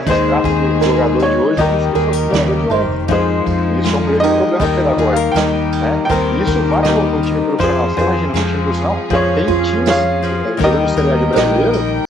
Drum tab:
RD |xxxxxxxx|xxxxxxxx|xxxxxxxx|xxxxxxxx|
SD |--o---o-|--o---o-|--o---o-|--o---o-|
BD |oo--o---|oo--o---|oo--o---|oo--o---|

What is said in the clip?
gente trata do, do, jogador de hoje como se ele fosse o jogador de ontem. E isso é um grande problema pedagógico. Né? E isso vale no, num time profissional. Você imagina, num time profissional, tem times é, jogando Série A de brasileiro